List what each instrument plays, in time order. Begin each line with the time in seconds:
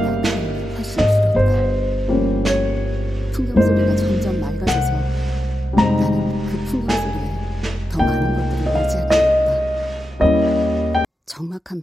Already playing: upright bass G1, grand piano D#3 G3 A#3 C4 D#5 E5 F5 G5
0.24 brush sweep, snare, hi-hat pedal
0.98 upright bass G#1, grand piano D#5, snare
1.35 upright bass G1, grand piano C5, brush sweep
2.08 grand piano F3 G3 A#3 C#4
2.45 grand piano C#5, brush sweep, snare, hi-hat pedal
3.54 upright bass F#1, grand piano E3 G#3 A#3 C5, brush sweep
3.59 grand piano D#4
4.66 upright bass C2, grand piano F#5, brush sweep, snare, hi-hat pedal
5.73 upright bass F1, grand piano G3 G#3
5.78 grand piano C4 A#5, brush sweep, snare
5.83 grand piano D#4
6.88 grand piano G#5, brush sweep, snare, hi-hat pedal
7.63 snare
7.99 upright bass C2, grand piano A#3 D#4 F4 G5, brush sweep
8.66 grand piano D#5
8.75 grand piano F5
9.10 grand piano D#5, brush sweep, snare, hi-hat pedal
10.20 upright bass D#2, grand piano G3 A#3 C#4 D#5, brush sweep
10.24 grand piano E4
10.95 grand piano G5